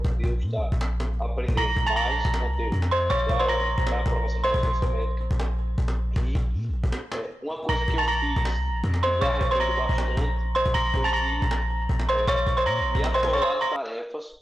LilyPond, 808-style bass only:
\new Staff \with { instrumentName = "808-style bass" } { \clef bass \time 4/4 \key bes \minor \tempo 4 = 157 bes,,8 bes,,8 bes,16. bes,,16. bes,,2 bes,,16 | bes,,8 bes,,4~ bes,,16 bes,,8 c,16. bes,,16. f,4 | bes,,8 bes,,4~ bes,,16 bes,,8. bes,,4~ bes,,16 bes,,16 | bes,,8 bes,,4~ bes,,16 bes,,4~ bes,,16 bes,,4 |
bes,,8 bes,,8 bes,16. bes,,16. bes,,16 r2 | bes,,8 bes,,4~ bes,,16 bes,,8 c,16. bes,,16. f,4 | bes,,8 bes,,4~ bes,,16 bes,,8. bes,,4~ bes,,16 bes,,16 | bes,,8 bes,,4~ bes,,16 bes,,4~ bes,,16 bes,,4 |
bes,,8 bes,,8 bes,16. bes,,16. bes,,4~ bes,,16 r4 | }